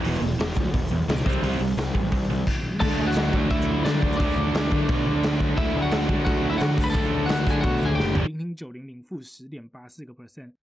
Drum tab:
CC |--------|------x-|x-x-x-x-|x-x-x-x-|
HH |o-o-o-o-|o-o-o---|--------|--------|
SD |--o---o-|--o-----|--o---o-|--o---o-|
FT |--------|--------|--------|--------|
BD |---oo--o|---oo-o-|o--oo--o|o--oo--o|

CC |x-x-x-x-|x-x-x---|
HH |--------|--------|
SD |--o---o-|--o---o-|
FT |--------|-------o|
BD |o--oo--o|o--oo---|